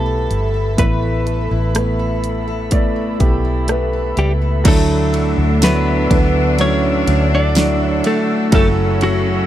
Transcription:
Already playing: fingered electric bass B1, grand piano A3 B3 E4 G4 B4 D5, steel-string acoustic guitar A3 B3 E4, clean electric guitar A4, analog synth pad A4 E5 B5
0.06 steel-string acoustic guitar A4
0.30 fingered electric bass G1, steel-string acoustic guitar E4, closed hi-hat
0.54 steel-string acoustic guitar A4
0.77 fingered electric bass A1, grand piano A2 A3 B3 E4 B4, steel-string acoustic guitar A3, clean electric guitar B4, kick, closed hi-hat
1.02 steel-string acoustic guitar E4
1.26 steel-string acoustic guitar A4, closed hi-hat
1.51 fingered electric bass A1, steel-string acoustic guitar E4
1.74 grand piano A3 B3 E4 B4, steel-string acoustic guitar B3, cross-stick, closed hi-hat
1.99 steel-string acoustic guitar A4
2.24 steel-string acoustic guitar E4, closed hi-hat
2.48 steel-string acoustic guitar A4
2.71 grand piano A3 B3 E4 D5, steel-string acoustic guitar A3, kick, closed hi-hat
2.96 steel-string acoustic guitar E4
3.19 fingered electric bass B1, grand piano A3 B3 E4 G4, steel-string acoustic guitar A4, kick, closed hi-hat
3.45 steel-string acoustic guitar E4
3.68 grand piano A3 B3 E4 B4, steel-string acoustic guitar B3, cross-stick, closed hi-hat
3.93 steel-string acoustic guitar A4
4.17 fingered electric bass C#2, clean electric guitar G3 G4, steel-string acoustic guitar E4, closed hi-hat
4.42 steel-string acoustic guitar A4
4.64 fingered electric bass D2, grand piano D3 F#3 A3 D4 E4 A4, cello section D3 D4, clean electric guitar A3, analog synth pad E5 F#5 E6, kick, crash, ride
4.68 clean electric guitar A4
5.14 ride
5.38 fingered electric bass D2
5.61 grand piano F#3 A3 D4 E4 F#4, clean electric guitar B3 B4, snare, ride
6.09 fingered electric bass D2, grand piano F#3 A3 D4 E4 B4, kick, ride
6.59 grand piano D3 F#3 A3 E4 A4, clean electric guitar C#4 C#5, ride
7.07 fingered electric bass D2, ride
7.35 clean electric guitar D4 D5
7.55 grand piano F#3 A3 D4 E4 F#4, snare, ride
7.86 clean electric guitar C#5
8.04 clean electric guitar A3 A4, ride
8.52 fingered electric bass F#1, cello section C#3 C#4, grand piano F#3 A3 C#4 E4 A4, clean electric guitar A3 A4, analog synth pad A4, kick, ride
9.01 clean electric guitar F#3 F#4, ride

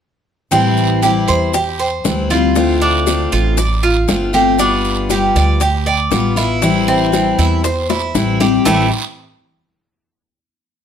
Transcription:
0.51 upright bass A1, steel-string acoustic guitar E3 G3 C4 E4, cuban tres C4, high bongo, long guiro, maracas
0.77 maracas
1.02 steel-string acoustic guitar E3 G3 C4 E4, cuban tres G4, high bongo, short guiro, maracas
1.28 upright bass E2, cuban tres C5, short guiro, maracas
1.53 cuban tres G4, muted steel-string acoustic guitar stroke, high bongo, long guiro, maracas
1.79 cuban tres C5, maracas
2.04 upright bass D2, steel-string acoustic guitar E3 G3 C4 E4, high bongo, low bongo, short guiro, maracas
2.30 steel-string acoustic guitar G3 C4 E4, cuban tres F4, short guiro, maracas
2.55 steel-string acoustic guitar D3 A3 C4 F4, high bongo, long guiro, maracas
2.81 cuban tres D4, high bongo, maracas
3.06 steel-string acoustic guitar D3 A3 C4 F4, high bongo, short guiro, maracas
3.32 upright bass A1, cuban tres F4, high bongo, short guiro, maracas
3.57 cuban tres D5, muted steel-string acoustic guitar stroke, high bongo, long guiro, maracas
3.83 cuban tres F4, maracas
4.08 upright bass G1, steel-string acoustic guitar D3 A3 C4 F4, high bongo, low bongo, short guiro, maracas
4.33 steel-string acoustic guitar A3 C4 F4, cuban tres G4, high bongo, short guiro, maracas
4.59 steel-string acoustic guitar G3 B3 F4, cuban tres D4, high bongo, long guiro, maracas
4.85 maracas
5.09 steel-string acoustic guitar G3 B3 F4, cuban tres G4, high bongo, short guiro, maracas
5.36 upright bass D2, cuban tres D5, short guiro, maracas
5.60 cuban tres G4, muted steel-string acoustic guitar stroke, high bongo, long guiro, maracas
5.86 cuban tres D5, maracas
6.11 upright bass A1, steel-string acoustic guitar G3 B3 F4, high bongo, low bongo, short guiro, maracas
6.36 steel-string acoustic guitar B3 F4, cuban tres E4, short guiro, maracas
6.62 steel-string acoustic guitar E3 G3 C4 E4, high bongo, long guiro, maracas
6.88 cuban tres C4, high bongo, maracas
7.12 steel-string acoustic guitar E3 G3 C4 E4, high bongo, short guiro, maracas
7.38 upright bass E2, cuban tres E4, high bongo, short guiro, maracas
7.64 cuban tres C5, muted steel-string acoustic guitar stroke, high bongo, long guiro, maracas
7.90 cuban tres E4, high bongo, maracas
8.15 upright bass A1, steel-string acoustic guitar E3 G3 C4 E4, low bongo, short guiro, maracas
8.40 steel-string acoustic guitar G3 C4 E4, cuban tres G4, low bongo, short guiro, maracas
8.65 upright bass A1, steel-string acoustic guitar A2 E3 G3 C4 E4, cuban tres A3 E4 G4, low bongo, long guiro, maracas

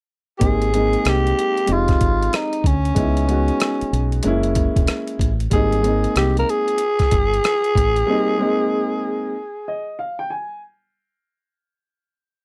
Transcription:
0.38 fingered electric bass G#1, upright piano A#3 C4 D#4, tenor saxophone G4, kick, closed hi-hat
0.43 upright piano G4, tenor saxophone G#4
0.62 closed hi-hat
0.72 upright piano G#3 A#3 C4 D#4, closed hi-hat
0.93 closed hi-hat
1.05 fingered electric bass C2, tenor saxophone G4, cross-stick, closed hi-hat
1.27 closed hi-hat
1.39 closed hi-hat
1.57 closed hi-hat
1.66 fingered electric bass F1, upright piano G#3 C4 D#4, closed hi-hat
1.70 tenor saxophone F4, upright piano G4
1.88 kick, cross-stick, closed hi-hat
2.01 fingered electric bass G#1, kick, closed hi-hat
2.23 closed hi-hat
2.33 tenor saxophone D#4, cross-stick, closed hi-hat
2.53 closed hi-hat
2.64 fingered electric bass D2, tenor saxophone C#4, kick, closed hi-hat
2.85 closed hi-hat
2.95 fingered electric bass C#2, upright piano G#3 B3 D#4 E4, kick, closed hi-hat
3.17 closed hi-hat
3.27 upright piano G#3 B3 D#4 F#4, closed hi-hat
3.48 closed hi-hat
3.60 cross-stick, closed hi-hat
3.81 muted fingered electric bass stroke, closed hi-hat
3.93 fingered electric bass B1, closed hi-hat
4.12 closed hi-hat
4.23 fingered electric bass F#1, upright piano G#3 A#3 C#4, closed hi-hat
4.27 upright piano E4
4.43 closed hi-hat
4.55 kick, closed hi-hat
4.76 fingered electric bass E1, kick, closed hi-hat
4.87 cross-stick, closed hi-hat
5.08 closed hi-hat
5.19 fingered electric bass A1, kick, closed hi-hat
5.40 closed hi-hat
5.50 fingered electric bass G#1, upright piano G3 A#3 C4, tenor saxophone G#4, kick, closed hi-hat
5.54 upright piano D#4
5.72 closed hi-hat
5.82 upright piano G#3 A#3 C4, closed hi-hat
5.86 upright piano D#4
6.04 closed hi-hat
6.16 fingered electric bass C2, tenor saxophone G4, cross-stick, closed hi-hat
6.37 tenor saxophone A#4, closed hi-hat
6.49 tenor saxophone G#4, closed hi-hat
6.68 closed hi-hat
6.78 closed hi-hat
6.99 kick, cross-stick, closed hi-hat
7.11 fingered electric bass G1, kick, closed hi-hat
7.34 closed hi-hat
7.44 cross-stick, closed hi-hat
7.64 closed hi-hat
7.75 fingered electric bass A1, kick, closed hi-hat
7.96 closed hi-hat
8.06 upright piano G3 A#3 C4
8.10 upright piano D#4
8.38 upright piano G#3 A#3 C4
8.42 upright piano D#4
9.68 upright piano D#5
9.99 upright piano F5
10.19 upright piano G5
10.30 upright piano G#5

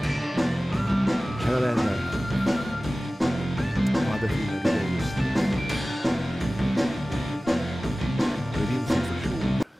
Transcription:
Already playing: lead electric guitar D5
0.01 fingered electric bass D1, distorted electric guitar D2 A2 D3, transistor combo organ D4 F4 A4, kick, crash
0.19 muted distorted electric guitar stroke, muted fingered electric bass stroke
0.34 fingered electric bass F1, distorted electric guitar F2 C3 F3, transistor combo organ C4 F4, snare, open hi-hat
0.39 transistor combo organ C5
0.69 fingered electric bass D1, distorted electric guitar D2 A2, transistor combo organ F4 A4 D5, lead electric guitar D5 G5, kick, open hi-hat
0.87 fingered electric bass C2, distorted electric guitar C3 G3 C4, lead electric guitar D5 G5, kick
1.05 fingered electric bass D1, distorted electric guitar D2 A2 D3, lead electric guitar D5 G5, snare, open hi-hat
1.09 transistor combo organ F4 A4 E5
1.20 lead electric guitar D5 F5
1.24 fingered electric bass D1, distorted electric guitar D2 A2
1.38 distorted electric guitar D2 A2, lead electric guitar D5 F5
1.42 fingered electric bass D1, distorted electric guitar D3, transistor combo organ F4 A4 D5, kick, open hi-hat
1.59 lead electric guitar D5 F5, muted distorted electric guitar stroke
1.63 muted fingered electric bass stroke
1.75 fingered electric bass F1, distorted electric guitar F2 C3 F3, transistor combo organ F4 C5 F5, lead electric guitar F5, snare, open hi-hat
2.09 fingered electric bass D1, distorted electric guitar D2, transistor combo organ A4 D5 F5, kick, open hi-hat
2.14 distorted electric guitar A2
2.30 fingered electric bass C2, distorted electric guitar C3 G3 C4, kick
2.46 fingered electric bass D1, distorted electric guitar D2, transistor combo organ A4 D5 F5, snare, open hi-hat
2.51 distorted electric guitar A2 D3
2.66 fingered electric bass D1, distorted electric guitar D2 A2
2.82 fingered electric bass D1, distorted electric guitar D2 A2 D3, transistor combo organ A4 D5 F5, kick, open hi-hat
3.04 muted distorted electric guitar stroke, muted fingered electric bass stroke
3.20 fingered electric bass F1, distorted electric guitar F2 C3 F3, transistor combo organ F4 C5 F5, snare, open hi-hat
3.56 fingered electric bass D1, distorted electric guitar D2 A2, transistor combo organ A4 D5 F5, lead electric guitar A5, kick, open hi-hat
3.75 fingered electric bass C2, distorted electric guitar C3 G3 C4, kick
3.79 lead electric guitar C6
3.91 fingered electric bass D1, distorted electric guitar D2 A2, transistor combo organ A4 D5 F5, lead electric guitar G5, snare, open hi-hat
3.96 distorted electric guitar D3
4.11 fingered electric bass D1, distorted electric guitar D2 A2, lead electric guitar A5
4.28 fingered electric bass D1, distorted electric guitar D2 A2 D3, transistor combo organ A4 D5 F5, lead electric guitar C6, kick, open hi-hat
4.46 lead electric guitar G5, muted distorted electric guitar stroke, muted fingered electric bass stroke
4.63 distorted electric guitar F2 C3 F3, transistor combo organ F4 C5 F5, lead electric guitar A5, snare, open hi-hat
4.67 fingered electric bass F1
4.82 lead electric guitar C6
4.98 fingered electric bass D1, distorted electric guitar D2 A2, transistor combo organ A4 D5 F5, lead electric guitar G5, kick, open hi-hat
5.16 fingered electric bass C2, distorted electric guitar C3 G3 C4, lead electric guitar A5, kick
5.33 fingered electric bass G1, distorted electric guitar G2 D3 G3, transistor combo organ A4 D5 F5, lead electric guitar C6, snare, open hi-hat
5.50 fingered electric bass D1, distorted electric guitar D2 A2 D3, kick
5.58 lead electric guitar D6
5.67 fingered electric bass D1, distorted electric guitar D2 A2, transistor combo organ A4 D5 F5, kick, crash
5.71 distorted electric guitar D3
5.87 muted distorted electric guitar stroke, muted fingered electric bass stroke
5.99 transistor combo organ F4 C5 F5
6.04 fingered electric bass F1, distorted electric guitar F2 C3 F3, snare, open hi-hat
6.39 fingered electric bass D1, distorted electric guitar D2 A2, transistor combo organ A4 D5 F5, kick, open hi-hat
6.53 transistor combo organ A4 D5 F5
6.58 fingered electric bass C2, distorted electric guitar C3 G3 C4, kick
6.73 fingered electric bass D1, distorted electric guitar D2 A2, transistor combo organ A4 D5 F5, snare, open hi-hat
6.78 distorted electric guitar D3
6.94 fingered electric bass D1, distorted electric guitar D2 A2
7.05 transistor combo organ A4 D5 F5
7.10 fingered electric bass D1, distorted electric guitar D2 A2 D3, kick, open hi-hat
7.30 muted distorted electric guitar stroke, muted fingered electric bass stroke
7.44 distorted electric guitar F2 C3, transistor combo organ F4 C5 F5, snare, open hi-hat
7.48 fingered electric bass F1, distorted electric guitar F3
7.79 distorted electric guitar D2 A2, transistor combo organ A4 D5 F5
7.83 fingered electric bass D1, kick, open hi-hat
7.98 distorted electric guitar C3 G3 C4, transistor combo organ A4 D5 F5, kick
8.02 fingered electric bass C2
8.18 fingered electric bass D1, distorted electric guitar D2 A2 D3, transistor combo organ A4 D5 F5, snare, open hi-hat
8.35 fingered electric bass D1, distorted electric guitar D2 A2
8.53 fingered electric bass D1, distorted electric guitar D2 A2 D3, transistor combo organ A4 D5 F5, kick, open hi-hat
8.70 muted distorted electric guitar stroke, muted fingered electric bass stroke
8.85 fingered electric bass F1, distorted electric guitar F2 C3 F3, transistor combo organ F4 C5 F5
8.89 snare, open hi-hat
9.22 fingered electric bass D1, distorted electric guitar D2 A2, transistor combo organ A4 D5 F5, kick, open hi-hat
9.41 fingered electric bass C2, distorted electric guitar C3 G3 C4, transistor combo organ A4 D5 F5, kick
9.58 fingered electric bass D1, distorted electric guitar D2 A2 D3

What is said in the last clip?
Kära vänner, var befinner du dig just nu? Hur är din situation